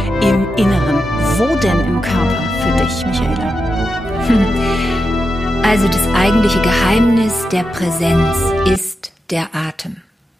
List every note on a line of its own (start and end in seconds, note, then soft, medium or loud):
0.04 0.34 C2 medium
0.04 0.34 C3 medium
0.04 0.34 E4 medium
0.04 0.35 C5 medium
0.53 0.84 B1 medium
0.53 0.84 B2 medium
0.53 0.74 F#4 medium
0.53 1.81 D5 medium
0.78 0.99 E4 medium
1.02 1.33 A1 medium
1.02 1.33 A2 medium
1.02 1.33 D4 medium
1.52 1.83 G1 medium
1.52 1.83 G2 medium
1.52 1.73 C4 medium
1.77 1.98 B3 medium
2.01 2.32 F#1 medium
2.01 2.32 F#2 medium
2.01 2.32 A#3 medium
2.01 2.87 E5 medium
2.51 2.82 E1 medium
2.51 2.82 E2 medium
2.51 2.82 C4 medium
3.00 3.32 D#1 medium
3.00 3.31 D#2 medium
3.00 3.22 B3 medium
3.00 3.09 F#5 medium
3.08 3.17 G5 medium
3.17 3.25 F#5 medium
3.26 3.48 D#4 medium
3.26 3.34 G5 medium
3.35 3.42 F#5 medium
3.43 3.51 G5 soft
3.51 3.83 A1 medium
3.51 3.83 A2 medium
3.51 3.73 E4 medium
3.51 3.59 F#5 medium
3.59 3.67 G5 medium
3.67 3.97 F#5 medium
3.77 3.98 F#4 medium
4.02 7.02 E1 medium
4.02 7.02 E2 medium
4.02 4.24 G4 medium
4.02 4.08 E5 medium
4.09 4.16 D5 medium
4.16 7.03 E5 medium
4.27 4.48 A4 medium
4.52 4.73 G4 medium
4.77 4.98 F#4 medium
5.02 5.23 E4 soft
5.27 5.48 F#4 soft
5.52 5.73 G4 medium
5.77 5.98 A4 soft
6.01 6.87 B4 medium
7.00 7.22 A4 medium
7.26 7.47 G4 soft
7.51 7.72 F#4 medium
7.75 7.97 E4 medium
8.01 8.22 E1 medium
8.01 8.22 E2 medium
8.01 8.76 G4 medium
8.01 8.31 E5 medium
8.25 8.47 F#1 medium
8.25 8.47 F#2 medium
8.50 8.71 E1 medium
8.50 8.71 E2 medium
8.50 8.76 D5 medium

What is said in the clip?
im Inneren. Wo denn im Körper für dich, Michaela? Also das eigentliche Geheimnis der Präsenz ist der Atem.